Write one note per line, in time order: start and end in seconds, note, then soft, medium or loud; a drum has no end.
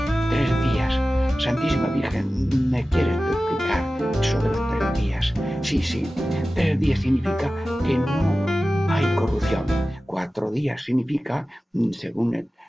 0.00 0.10 D4 medium
0.06 0.46 A1 loud
0.06 0.49 E4 medium
0.06 0.47 E5 medium
0.06 kick soft
0.06 hi-hat pedal medium
0.06 ride medium
0.20 snare soft
0.33 snare soft
0.33 ride soft
0.47 0.87 A#1 medium
0.47 0.71 E3 medium
0.47 0.71 G3 medium
0.47 0.71 A#3 medium
0.47 0.71 C4 medium
0.47 0.77 E4 medium
0.47 0.72 G4 medium
0.47 0.75 E5 medium
0.47 kick soft
0.47 ride medium
0.74 1.32 C4 medium
0.74 1.31 C5 medium
0.74 kick medium
0.74 crash medium
0.89 1.28 C2 medium
1.14 kick medium
1.29 1.68 D2 medium
1.29 1.56 D4 medium
1.29 1.56 D5 medium
1.29 kick soft
1.29 hi-hat pedal medium
1.29 ride medium
1.56 2.07 E4 medium
1.56 2.07 E5 medium
1.69 2.09 E2 medium
1.69 1.93 E3 medium
1.69 1.93 G3 soft
1.69 1.94 A#3 soft
1.69 1.94 C4 soft
1.69 1.94 G4 medium
1.69 kick soft
1.69 ride medium
2.10 2.50 G2 medium
2.10 kick soft
2.10 snare soft
2.10 ride medium
2.37 kick soft
2.51 2.90 D2 medium
2.51 kick soft
2.51 hi-hat pedal medium
2.51 ride medium
2.77 ride soft
2.91 3.31 E2 loud
2.91 3.15 F3 medium
2.91 3.15 G3 soft
2.91 3.16 B3 medium
2.91 3.16 D4 soft
2.91 3.21 F4 medium
2.91 3.16 G4 medium
2.91 3.20 F5 medium
2.91 kick soft
2.91 ride medium
3.19 3.35 G4 medium
3.19 3.34 G5 medium
3.32 3.72 F2 medium
3.32 3.59 A4 medium
3.32 3.57 A5 medium
3.32 kick soft
3.32 ride medium
3.58 3.76 F4 medium
3.58 3.74 F5 medium
3.58 snare soft
3.73 4.12 D#2 loud
3.73 3.99 C4 medium
3.73 3.97 C5 medium
3.73 kick soft
3.73 hi-hat pedal medium
3.73 ride medium
3.98 4.51 D#3 medium
3.98 4.51 F3 medium
3.98 4.51 A3 soft
3.98 4.16 A3 medium
3.98 4.52 C4 medium
3.98 4.52 F4 medium
3.98 4.15 A4 medium
3.98 ride soft
4.13 4.53 A1 medium
4.13 4.42 G3 medium
4.13 4.41 G4 medium
4.13 kick soft
4.13 hi-hat pedal medium
4.13 ride medium
4.40 4.57 A3 medium
4.40 4.54 A4 medium
4.40 ride soft
4.52 4.93 C2 medium
4.52 4.80 A#3 medium
4.52 4.79 A#4 medium
4.52 kick soft
4.52 ride medium
4.80 4.94 E3 medium
4.80 4.89 G3 medium
4.80 4.94 G3 medium
4.80 4.94 A#3 medium
4.80 4.94 C4 medium
4.80 4.93 G4 medium
4.80 4.94 G4 medium
4.95 5.34 A#1 loud
4.95 kick soft
4.95 hi-hat pedal medium
4.95 ride medium
5.21 kick medium
5.21 ride soft
5.35 5.75 D2 loud
5.35 5.59 E3 medium
5.35 5.59 G3 medium
5.35 5.60 A#3 medium
5.35 5.60 C4 medium
5.35 5.60 G4 medium
5.35 kick soft
5.35 ride medium
5.62 snare soft
5.75 6.15 E2 medium
5.75 snare soft
5.90 snare soft
6.03 snare medium
6.16 6.56 F2 medium
6.16 6.41 E3 medium
6.16 6.41 G3 medium
6.16 6.41 A#3 medium
6.16 6.41 C4 medium
6.16 6.41 G4 medium
6.16 snare medium
6.16 hi-hat pedal medium
6.30 snare medium
6.43 snare medium
6.57 6.97 G2 medium
6.57 snare medium
6.83 kick medium
6.83 crash medium
6.98 7.75 E2 medium
6.98 kick soft
7.24 7.43 G3 medium
7.24 7.42 G4 medium
7.38 7.65 A3 medium
7.38 7.66 A4 medium
7.38 closed hi-hat medium
7.65 7.82 A#3 medium
7.65 7.81 A#4 medium
7.65 snare soft
7.79 8.17 F2 medium
7.79 8.20 E3 medium
7.79 8.20 B3 soft
7.79 8.06 B3 medium
7.79 8.20 D4 soft
7.79 8.20 G4 medium
7.79 8.05 B4 medium
7.79 open hi-hat soft
8.06 8.23 C#4 medium
8.06 8.23 C#5 medium
8.20 9.23 G2 medium
8.20 8.44 F3 medium
8.20 8.44 G#3 medium
8.20 8.44 B3 medium
8.20 8.46 D4 medium
8.20 8.44 G4 medium
8.20 8.46 D5 medium
8.20 kick soft
8.20 open hi-hat soft
8.47 8.64 F4 medium
8.47 8.65 F5 medium
8.61 8.87 G4 medium
8.61 8.88 G5 medium
8.61 high tom soft
8.74 high tom soft
8.88 9.01 E4 medium
8.88 9.01 E5 medium
8.88 high tom medium
9.01 9.25 F3 medium
9.01 9.25 G#3 medium
9.01 9.25 B3 soft
9.01 9.18 F4 medium
9.01 9.25 G#4 medium
9.01 9.26 F5 medium
9.01 snare medium
9.27 muted upright bass stroke soft
9.27 kick medium
9.27 crash medium
9.41 9.56 C2 medium
9.41 9.57 E3 medium
9.41 9.58 A#3 medium
9.41 9.58 C4 medium
9.41 9.57 E4 medium
9.41 9.58 G4 medium
9.41 9.57 E5 medium
9.41 kick medium
9.41 snare medium
9.68 9.81 C2 medium
9.68 9.81 E3 medium
9.68 9.81 A#3 medium
9.68 9.81 C4 medium
9.68 9.82 E4 medium
9.68 9.82 G4 medium
9.68 9.82 E5 medium
9.68 kick medium
9.68 snare medium
9.68 crash medium